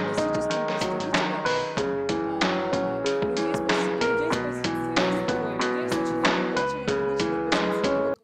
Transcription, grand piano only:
0.00 0.48 D#3 loud
0.00 0.80 F#3 medium
0.00 1.78 G#3 medium
0.18 1.77 D#4 medium
0.50 1.11 D#3 medium
0.82 1.77 F#3 medium
1.13 1.77 D#3 medium
1.45 1.77 B4 medium
1.78 3.03 C#3 medium
2.09 3.36 E3 medium
2.41 4.33 F#3 medium
2.72 4.32 C#4 medium
3.04 3.67 C#3 medium
3.37 4.33 E3 medium
3.68 4.32 C#3 medium
4.01 4.33 A#4 medium
4.30 5.58 B2 medium
4.64 5.89 E3 medium
4.98 6.57 F#3 medium
5.28 6.56 B3 medium
5.59 6.22 B2 medium
5.90 6.55 E3 medium
6.24 6.56 B2 medium
6.56 6.88 B4 medium
6.87 8.14 C#3 medium
7.20 8.14 E3 medium
7.52 8.14 G#3 medium
7.84 8.14 C#4 medium

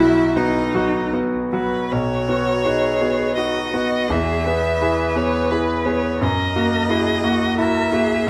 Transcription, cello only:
0.00 0.38 E4 medium
0.37 1.14 D#4 medium
1.92 2.66 F#4 soft
2.65 3.38 G#4 medium
3.36 3.72 F#4 soft
3.73 4.10 F#4 soft
4.08 4.46 G#4 soft
4.45 6.20 B4 medium
6.21 6.92 A#4 medium
6.90 7.26 G#4 medium
7.24 7.58 F#4 medium
7.58 7.94 A#4 medium
7.92 8.29 G#4 medium

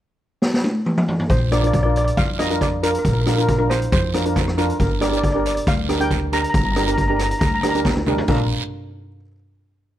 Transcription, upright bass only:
1.30 2.07 A#1 medium
2.17 2.95 F2 medium
3.05 3.82 A#1 medium
3.92 4.70 F2 medium
4.80 5.57 G1 medium
5.67 6.44 D2 medium
6.54 7.32 G1 medium
7.41 8.19 D2 medium
8.28 8.48 A#1 medium

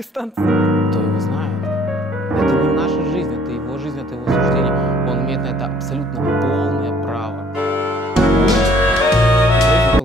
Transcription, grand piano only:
0.37 2.33 G#2 soft
0.37 2.32 D#3 soft
0.43 2.36 F#3 soft
0.43 2.38 B3 soft
0.48 2.39 A#4 medium
1.63 1.97 D#5 soft
1.88 2.25 C#5 soft
2.12 2.46 B4 soft
2.31 4.27 D#2 soft
2.31 4.28 D#3 soft
2.36 4.30 G3 soft
2.36 4.31 C#4 soft
2.42 4.33 A#4 medium
4.27 6.22 C#2 medium
4.27 6.22 C#3 soft
4.27 6.23 F#3 soft
4.27 6.24 D#4 soft
4.32 6.24 B4 medium
6.17 8.13 G2 soft
6.17 8.14 D3 soft
6.23 8.16 A3 soft
6.23 8.17 F4 soft
6.28 8.19 B4 soft
8.16 8.45 E3 soft
8.16 8.45 F#3 medium
8.16 8.45 A#3 soft
8.16 8.45 C#4 soft
8.16 8.45 F#4 medium
9.93 9.99 D#3 medium
9.93 9.99 F#3 medium
9.93 9.99 A3 medium
9.93 9.99 B3 medium
9.93 9.99 C#4 medium

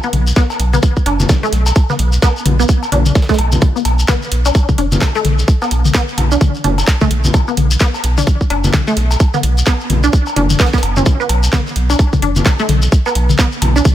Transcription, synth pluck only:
0.04 0.07 B3 medium
0.36 0.41 B3 medium
0.73 0.79 B3 medium
1.06 1.11 D4 medium
1.43 1.45 A3 loud
1.90 1.93 B3 medium
2.22 2.27 B3 loud
2.60 2.65 B3 medium
2.92 2.97 D4 medium
3.29 3.31 A3 loud
3.76 3.79 B3 medium
4.08 4.14 B3 loud
4.46 4.49 D4 medium
4.78 4.83 D4 medium
5.15 5.17 A3 loud
5.62 5.65 B3 medium
5.94 6.00 B3 loud
6.32 6.35 D4 medium
6.64 6.69 D4 medium
7.01 7.03 A3 loud
7.48 7.51 B3 medium
7.81 7.86 B3 loud
8.18 8.21 D4 medium
8.50 8.55 D4 medium
8.87 8.89 A3 loud
9.34 9.37 B3 medium
9.67 9.72 B3 loud
10.04 10.07 D4 medium
10.36 10.41 D4 medium
10.60 10.65 B3 medium
10.73 10.75 B3 medium
10.97 11.02 C#4 medium
11.20 11.23 B3 medium
11.53 11.58 B3 medium
11.90 11.93 D4 medium
12.22 12.28 D4 medium
12.59 12.62 A3 loud
13.06 13.09 B3 medium
13.39 13.44 B3 medium
13.76 13.79 D4 medium

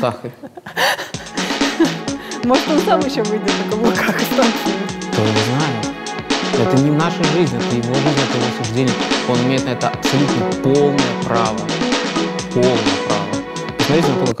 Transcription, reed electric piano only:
1.38 1.44 F#3 medium
1.61 1.67 C#4 medium
1.84 1.95 E3 medium
2.07 2.14 C#4 medium
2.67 2.77 F#3 medium
2.78 2.89 F#3 medium
2.91 3.01 F#3 medium
3.01 3.13 C#4 medium
3.14 3.24 E3 medium
3.25 3.47 F#3 medium
3.48 3.83 F#3 medium
3.84 3.95 F#3 medium
3.95 4.06 A3 medium
4.08 4.30 E3 medium
4.31 4.41 B3 medium
4.66 5.12 F#3 medium
5.13 5.19 F#3 medium
5.36 5.42 C#4 medium
5.60 5.70 E3 medium
5.83 5.89 C#4 medium
6.42 6.52 F#3 medium
6.54 6.64 F#3 medium
6.66 6.76 F#3 medium
6.77 6.88 C#4 medium
6.90 6.99 E3 medium
7.00 7.22 F#3 medium
7.24 7.58 F#3 medium
7.60 7.70 F#3 medium
7.71 7.82 A3 medium
7.83 7.93 E3 medium
8.07 8.16 C#4 medium
8.30 8.40 A3 medium
8.41 8.53 A3 medium
8.88 8.94 F#3 medium
9.11 9.17 C#4 medium
9.35 9.45 E3 medium
9.58 9.64 C#4 medium
10.17 10.27 F#3 medium
10.29 10.39 F#3 medium
10.41 10.51 F#3 medium
10.52 10.63 C#4 medium
10.65 10.74 E3 medium
10.76 10.98 F#3 medium
10.99 11.33 F#3 medium
11.35 11.45 F#3 medium
11.46 11.57 A3 medium
11.58 11.80 E3 medium
11.81 11.90 B3 medium
12.16 12.62 F#3 medium
12.63 12.69 F#3 medium
12.87 12.93 C#4 medium
13.10 13.20 E3 medium
13.33 13.39 C#4 medium
13.92 14.02 F#3 medium
14.03 14.14 F#3 medium
14.15 14.26 F#3 loud
14.27 14.32 C#4 medium

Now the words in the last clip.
Тахой. Может, он сам еще выйдет на каблуках и станцует. Кто его знает? Это не наша жизнь, это его жизнь, это его суждение. Он имеет на это абсолютно полное право. Полное право. Посмотрите на то, как